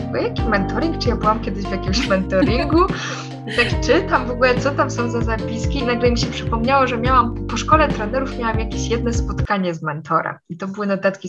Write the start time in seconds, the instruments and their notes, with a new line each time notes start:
Already playing: upright bass F#1, tine electric piano C3 C4 A#4 D#5 F5, string section D#3 G3 A#3 C4 G4
0.38 upright bass G1, tine electric piano G3 D4 F4 A#4, clean electric guitar G4, kick, closed hi-hat
0.82 closed hi-hat
1.04 tine electric piano G3 D4 F4 A4, kick
1.14 tine electric piano A#4
1.23 snare, closed hi-hat
1.65 clean electric guitar F4, closed hi-hat
1.88 kick
2.05 upright bass C2, tine electric piano C3 C4 D#4 A#4, closed hi-hat
2.46 clean electric guitar F4, kick, closed hi-hat
2.72 upright bass C2, kick
2.88 snare, closed hi-hat
3.15 tine electric piano G5
3.31 tine electric piano F5, closed hi-hat
3.56 upright bass E1, tine electric piano D#5
3.72 upright bass F1, tine electric piano F3 D#4 G4 A4, clean electric guitar D#4, kick, closed hi-hat
4.16 closed hi-hat
4.39 tine electric piano F3 D#4 G4 C5
4.55 upright bass A1, tine electric piano A3 E4 G4 C#5, snare, closed hi-hat
4.98 clean electric guitar E4, closed hi-hat
5.21 kick
5.38 upright bass F1, tine electric piano F3 D4 A4 C5, closed hi-hat
5.64 kick
5.80 clean electric guitar F4, closed hi-hat
6.06 upright bass A1, kick
6.21 upright bass D2, tine electric piano D3 D4 F#4 C5, snare, closed hi-hat
6.47 kick
6.64 upright bass F#1, closed hi-hat
6.87 tine electric piano D3 D4 F#4 C5
7.05 upright bass G1, tine electric piano G3 D4 F4 A#4, kick, closed hi-hat
7.49 closed hi-hat
7.71 tine electric piano G3 D4 F4 A4, kick
7.90 snare, closed hi-hat
8.14 tine electric piano D5
8.31 tine electric piano F5, closed hi-hat
8.54 tine electric piano G5, kick
8.71 upright bass C2, tine electric piano C3 C4 D#4 A#4, closed hi-hat
9.13 tine electric piano A#4, kick, closed hi-hat
9.39 upright bass C2, tine electric piano C5, kick